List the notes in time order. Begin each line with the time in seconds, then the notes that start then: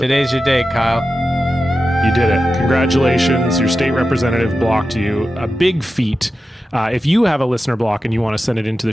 0.09 F1 F3 C4 A4 E5
0.42 A4
0.69 F4
0.92 F5
1.77 G5
3.02 F5
3.45 F1 F3 D#5
3.60 E5
3.78 G4
4.30 G4 D5
4.94 A#3
5.01 D5
6.02 A4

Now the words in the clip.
Today's your day, Kyle. You did it. Congratulations. Your state representative blocked you. A big feat. Uh, if you have a listener block and you want to send it into the